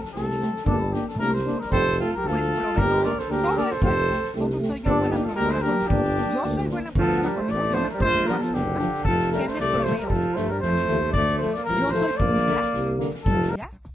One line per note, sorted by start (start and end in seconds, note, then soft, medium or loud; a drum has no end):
0.01 0.12 A4 medium
0.01 snare soft
0.13 0.43 C2 medium
0.13 0.26 A3 medium
0.13 0.24 C4 medium
0.13 0.62 A4 medium
0.13 snare soft
0.30 snare soft
0.41 0.51 A3 medium
0.41 0.51 C4 medium
0.41 snare soft
0.56 snare soft
0.65 0.95 G1 medium
0.65 0.77 A#3 medium
0.65 0.76 D4 medium
0.65 0.94 A4 medium
0.65 kick medium
0.93 1.04 A#3 medium
0.93 1.04 D4 medium
0.93 1.07 G4 medium
0.93 snare soft
1.08 1.18 A4 medium
1.08 snare soft
1.19 1.48 C2 medium
1.19 1.30 A#3 medium
1.19 1.30 D4 soft
1.19 1.32 A#4 loud
1.19 snare soft
1.33 1.62 C5 medium
1.33 snare soft
1.45 1.56 A#3 medium
1.45 1.56 D4 medium
1.45 snare soft
1.60 1.71 A#4 medium
1.60 snare soft
1.71 2.01 F1 medium
1.71 1.83 A3 medium
1.71 1.82 C4 medium
1.71 1.96 A4 loud
1.71 1.96 C5 loud
1.71 kick medium
1.87 snare soft
1.98 2.09 A3 medium
1.98 2.09 C4 medium
1.98 2.12 F4 medium
1.98 2.13 A4 medium
1.98 snare soft
2.14 2.30 G4 medium
2.14 2.28 A#4 medium
2.22 2.53 D2 medium
2.22 2.36 A3 soft
2.22 2.33 C4 soft
2.26 2.81 F4 medium
2.26 2.79 A4 loud
2.26 snare soft
2.41 snare soft
2.50 2.61 A3 soft
2.50 2.61 C4 medium
2.50 snare soft
2.75 3.06 G1 medium
2.75 2.87 A#3 medium
2.75 2.86 D4 medium
2.75 3.05 A#4 loud
2.75 kick medium
2.80 3.07 G4 medium
3.03 3.14 A#3 medium
3.03 3.13 D4 medium
3.03 3.21 A#4 medium
3.03 3.20 D5 medium
3.03 snare soft
3.18 3.33 A4 medium
3.18 3.31 C5 medium
3.18 snare soft
3.28 3.57 D2 medium
3.28 3.39 A#3 medium
3.28 3.40 D4 medium
3.28 3.60 G4 medium
3.28 3.58 A#4 medium
3.28 snare soft
3.46 snare soft
3.55 3.66 A#3 medium
3.55 3.66 D4 medium
3.55 3.73 A#4 medium
3.55 3.73 D5 medium
3.55 snare soft
3.71 3.82 A4 medium
3.71 3.82 C5 medium
3.71 snare soft
3.81 4.10 F1 medium
3.81 3.92 A3 medium
3.81 3.93 C4 medium
3.81 4.32 A4 loud
3.81 4.31 C5 loud
3.81 kick loud
4.07 4.17 A3 medium
4.07 4.19 C4 medium
4.07 snare soft
4.24 snare soft
4.34 4.63 C2 medium
4.34 4.46 A3 medium
4.34 4.45 C4 medium
4.34 snare soft
4.50 snare soft
4.59 4.70 A3 medium
4.59 4.72 C4 medium
4.59 snare soft
4.75 snare soft
4.85 5.15 G1 medium
4.85 4.96 A#3 medium
4.85 5.10 D4 medium
4.85 4.98 D4 medium
4.85 5.13 A4 medium
4.85 kick medium
5.08 5.25 D#4 medium
5.08 5.26 G4 medium
5.13 5.23 A#3 medium
5.13 5.24 D4 medium
5.13 snare soft
5.23 5.35 F4 medium
5.23 5.35 A4 medium
5.23 snare soft
5.35 5.49 A#3 medium
5.35 5.51 G4 medium
5.35 5.52 A#4 loud
5.35 snare soft
5.40 5.68 D2 medium
5.40 5.50 D4 medium
5.49 5.63 A4 medium
5.49 5.63 C5 medium
5.49 snare soft
5.62 5.75 D4 medium
5.62 5.89 G4 medium
5.62 5.89 A#4 medium
5.62 snare soft
5.66 5.76 A#3 medium
5.79 snare soft
5.87 6.68 D4 medium
5.87 6.01 D4 medium
5.87 6.68 G4 medium
5.87 kick medium
5.91 6.21 G1 medium
5.91 6.02 A#3 medium
6.04 snare soft
6.16 6.28 A#3 medium
6.16 6.27 D4 medium
6.16 snare soft
6.42 6.73 D2 medium
6.42 6.55 A#3 medium
6.42 6.53 D4 soft
6.42 snare soft
6.57 snare soft
6.69 6.81 A#3 medium
6.69 6.80 D4 soft
6.69 snare soft
6.85 snare soft
6.95 7.24 D2 medium
6.95 7.27 F3 loud
6.95 kick medium
7.00 7.27 A4 loud
7.10 snare soft
7.21 7.33 F3 soft
7.21 7.32 D4 medium
7.21 snare soft
7.25 7.43 G3 medium
7.25 7.38 A#4 medium
7.37 7.51 C5 medium
7.41 7.53 A3 medium
7.47 7.77 A1 medium
7.47 7.75 D5 loud
7.47 snare soft
7.53 7.78 A3 loud
7.73 7.85 F3 medium
7.73 7.84 D4 medium
7.73 7.88 C5 loud
7.73 snare soft
7.78 7.91 A3 medium
7.88 8.00 A#4 medium
7.88 snare soft
7.94 8.02 G3 medium
8.00 8.29 A#1 medium
8.00 8.31 F3 loud
8.00 8.28 C5 loud
8.00 kick medium
8.17 snare soft
8.26 8.37 F3 medium
8.26 8.44 G3 medium
8.26 8.37 D4 medium
8.26 8.42 A#4 medium
8.26 snare soft
8.40 8.55 F3 medium
8.40 8.56 A4 medium
8.40 snare soft
8.53 8.82 F#1 medium
8.53 9.06 D3 medium
8.53 9.04 G4 medium
8.53 snare soft
8.78 8.90 F3 medium
8.78 8.89 D4 medium
8.78 snare soft
8.94 snare soft
9.04 9.35 F1 medium
9.04 9.31 F3 medium
9.04 9.29 A4 loud
9.04 kick medium
9.19 snare soft
9.31 9.42 F3 medium
9.31 9.49 G3 medium
9.31 9.42 A3 medium
9.31 9.50 A#4 medium
9.31 snare soft
9.47 9.59 A3 medium
9.47 9.59 C5 medium
9.47 snare soft
9.58 9.87 C2 medium
9.58 9.86 A3 medium
9.58 9.85 D5 loud
9.58 snare soft
9.84 9.95 F3 medium
9.84 9.96 A3 medium
9.84 10.00 A3 medium
9.84 9.98 C5 medium
9.84 snare soft
9.98 10.15 G3 medium
9.98 10.08 A#4 medium
9.98 snare soft
10.07 10.25 F1 medium
10.07 10.36 A4 loud
10.07 kick medium
10.14 10.38 F3 medium
10.34 10.60 G2 medium
10.34 10.48 F3 medium
10.34 10.47 A3 medium
10.34 10.53 A3 medium
10.34 10.50 C5 medium
10.34 snare soft
10.48 10.62 G3 medium
10.48 10.60 A#4 medium
10.60 10.87 F2 medium
10.60 11.12 A3 medium
10.60 11.10 C5 loud
10.60 snare soft
10.75 snare soft
10.87 11.13 D#2 medium
10.87 10.99 F3 medium
10.87 10.99 A3 medium
10.87 snare soft
11.12 11.44 D2 medium
11.12 11.40 A3 medium
11.12 11.37 D5 loud
11.12 kick medium
11.27 snare soft
11.38 11.52 F3 soft
11.38 11.51 A3 medium
11.38 11.52 C5 medium
11.38 snare soft
11.43 11.56 A3 medium
11.53 11.67 A#3 medium
11.53 11.64 D5 medium
11.53 snare soft
11.65 11.97 A1 medium
11.65 11.92 A#4 loud
11.65 snare soft
11.69 11.96 F3 medium
11.91 12.04 F3 medium
11.91 12.04 A3 medium
11.91 12.21 A3 medium
11.91 12.18 C5 medium
11.91 snare soft
12.07 snare soft
12.17 12.99 A#3 medium
12.17 12.98 D5 loud
12.17 kick medium
12.21 12.50 A#1 medium
12.35 snare soft
12.46 12.56 D3 medium
12.46 12.58 A#3 medium
12.46 snare soft
12.62 snare soft
12.73 13.02 C2 medium
12.73 snare soft
12.98 13.09 D3 medium
12.98 13.08 A#3 medium
12.98 snare soft
13.14 snare soft
13.22 13.55 F1 medium
13.22 13.54 F3 medium
13.22 13.51 A4 loud
13.22 kick medium
13.41 snare soft
13.50 13.56 F3 medium
13.50 13.56 G3 medium
13.50 13.56 A3 medium
13.50 13.56 A#4 medium